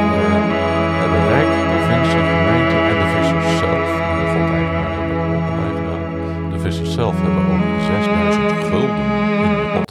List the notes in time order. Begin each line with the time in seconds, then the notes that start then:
Already playing: F2 E3 G#3 C#4 E4 G#4 C#5
0.50 E3
7.06 F#3
7.59 E3 G#3 C#4 C#5
8.69 G#3
9.77 F#3